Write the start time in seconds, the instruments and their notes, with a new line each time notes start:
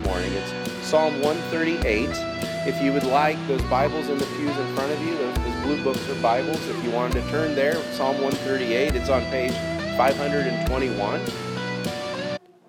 0.04 picked electric bass B1, twelve-string acoustic guitar B2 F#3 B3 D4 F#4, kick, crash
0.09 lead electric guitar B4
0.35 overdriven electric guitar B3
0.63 twelve-string acoustic guitar F#3 B3 D4 F#4, snare, ride
0.93 twelve-string acoustic guitar B3 D4 F#4, lead electric guitar B4
1.23 twelve-string acoustic guitar F#3 B3 D4 F#4, snare, ride
1.51 twelve-string acoustic guitar B3 D4 F#4
1.82 picked electric bass E2, twelve-string acoustic guitar E2 B2 E3 G3 E4 G4, lead electric guitar D5, kick, ride
2.12 overdriven electric guitar G3, lead electric guitar E5
2.39 twelve-string acoustic guitar E3 G3 E4 G4, ride
2.43 snare
2.70 overdriven electric guitar G3
3.00 twelve-string acoustic guitar E3 G3 E4 G4, snare, ride
3.29 overdriven electric guitar E4
3.58 picked electric bass B1, twelve-string acoustic guitar B2 F#3 B3 D4 F#4, lead electric guitar F#4, kick, ride
3.89 overdriven electric guitar B3
4.16 twelve-string acoustic guitar F#3 B3 D4 F#4, snare, ride
4.46 twelve-string acoustic guitar B3 D4 F#4, lead electric guitar F#4
4.76 twelve-string acoustic guitar F#3 B3 D4 F#4, snare, ride
5.05 twelve-string acoustic guitar B3 D4 F#4
5.35 twelve-string acoustic guitar E2 B2 E3 G3 E4 G4, picked electric bass E2, lead electric guitar A4, kick, ride
5.65 overdriven electric guitar G3, lead electric guitar B4
5.94 twelve-string acoustic guitar E3 G3 E4 G4, snare, ride
6.24 twelve-string acoustic guitar E3 G3 E4 G4
6.53 twelve-string acoustic guitar E3 G3 E4 G4, snare, ride
6.82 twelve-string acoustic guitar E3 G3 E4 G4
7.11 picked electric bass B1, twelve-string acoustic guitar B2 F#3 B3 D4 F#4, lead electric guitar D5, kick, ride
7.43 overdriven electric guitar B3
7.71 twelve-string acoustic guitar F#3 B3 D4 F#4, snare, ride
8.01 overdriven electric guitar B3, lead electric guitar D5
8.31 twelve-string acoustic guitar F#3 B3 D4 F#4, snare, ride
8.60 overdriven electric guitar D4
8.87 twelve-string acoustic guitar E2 B2 E3 G3 E4 G4, picked electric bass E2, kick, ride
8.91 lead electric guitar E5
9.18 overdriven electric guitar G3
9.48 twelve-string acoustic guitar E3 G3 E4 G4, snare, ride
9.79 twelve-string acoustic guitar E3 G3 E4 G4, lead electric guitar E5
10.07 twelve-string acoustic guitar E3 G3 E4 G4, snare, ride
10.38 twelve-string acoustic guitar E3 G3 E4 G4
10.66 picked electric bass B1, twelve-string acoustic guitar B2 F#3 B3 D4 F#4, lead electric guitar B4, kick, ride
10.98 overdriven electric guitar B3
11.25 twelve-string acoustic guitar F#3 B3 D4 F#4, snare, ride
11.32 lead electric guitar A4
11.57 overdriven electric guitar B3, lead electric guitar B4
11.84 twelve-string acoustic guitar F#3 B3 D4 F#4, lead electric guitar D5, snare, ride
12.15 overdriven electric guitar D4, lead electric guitar D5